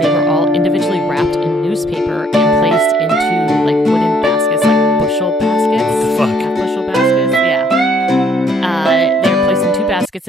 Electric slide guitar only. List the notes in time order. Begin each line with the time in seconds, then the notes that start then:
0.04 D5
2.34 D5
2.71 E5
3.09 F#5
3.91 E5
4.24 D5
4.62 D5
6.94 C5
7.33 E5
7.71 F#5
8.86 E5
9.24 D5